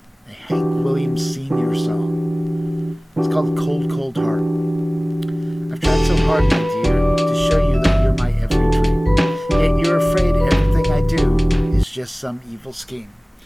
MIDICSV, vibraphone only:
0, 0, Header, 1, 2, 480
1, 0, Start_track
1, 0, Key_signature, 1, "minor"
1, 0, Tempo, 666667
1, 369, Time_signature, 4, 2, 24, 8
1, 8521, End_track
2, 0, Start_track
2, 0, Title_t, "Vibraphone"
2, 0, Program_c, 0, 11
2, 4210, Note_on_c, 0, 69, 93
2, 4215, Note_on_c, 0, 81, 68
2, 4575, Note_off_c, 0, 69, 0
2, 4578, Note_off_c, 0, 81, 0
2, 4586, Note_on_c, 0, 71, 73
2, 4591, Note_on_c, 0, 83, 56
2, 4902, Note_off_c, 0, 71, 0
2, 4905, Note_off_c, 0, 83, 0
2, 4929, Note_on_c, 0, 74, 77
2, 4935, Note_on_c, 0, 86, 60
2, 5145, Note_off_c, 0, 74, 0
2, 5148, Note_off_c, 0, 86, 0
2, 5165, Note_on_c, 0, 74, 84
2, 5171, Note_on_c, 0, 86, 68
2, 5533, Note_off_c, 0, 74, 0
2, 5536, Note_off_c, 0, 86, 0
2, 5571, Note_on_c, 0, 76, 78
2, 5576, Note_on_c, 0, 88, 62
2, 5781, Note_off_c, 0, 76, 0
2, 5784, Note_off_c, 0, 88, 0
2, 6131, Note_on_c, 0, 69, 83
2, 6138, Note_on_c, 0, 81, 69
2, 6496, Note_off_c, 0, 69, 0
2, 6500, Note_off_c, 0, 81, 0
2, 6518, Note_on_c, 0, 71, 72
2, 6524, Note_on_c, 0, 83, 59
2, 6829, Note_off_c, 0, 71, 0
2, 6832, Note_off_c, 0, 83, 0
2, 6843, Note_on_c, 0, 74, 69
2, 6849, Note_on_c, 0, 86, 57
2, 7061, Note_off_c, 0, 74, 0
2, 7065, Note_off_c, 0, 86, 0
2, 7096, Note_on_c, 0, 74, 83
2, 7103, Note_on_c, 0, 86, 61
2, 7459, Note_off_c, 0, 74, 0
2, 7462, Note_off_c, 0, 86, 0
2, 7488, Note_on_c, 0, 71, 76
2, 7493, Note_on_c, 0, 83, 56
2, 8024, Note_off_c, 0, 71, 0
2, 8027, Note_off_c, 0, 83, 0
2, 8521, End_track
0, 0, End_of_file